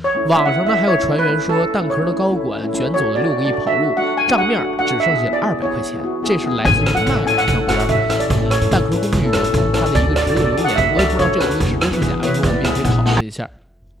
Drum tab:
HH |----------------|----------------|----------------|----------------|
SD |----------------|----------------|----------------|----------------|
FT |----------------|----------------|----------------|----------------|
BD |----------------|----------------|----------------|----------------|

HH |x-xxx-xxx-xxx-xx|x-xxx-xxx-xxx-xx|x-xxx-xxx-xxx-xx|x-xxx-xxx-xxx---|
SD |--r-------r---r-|--r-------r---r-|--r-------r---r-|--r-------r---o-|
FT |----------------|----------------|----------------|---------------o|
BD |o---o---o---o---|o---o---o---o---|o---o---o---o---|o---o---o---o---|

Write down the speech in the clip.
网上呢还有传言说，蛋壳的高管卷走了六个亿跑路，账面只剩下二百块钱。这是来自于麦麦上边，嗯，蛋壳公寓员工他的一个职业留言。我也不知道这个东西是真是假，一会儿我们也可以讨论一下。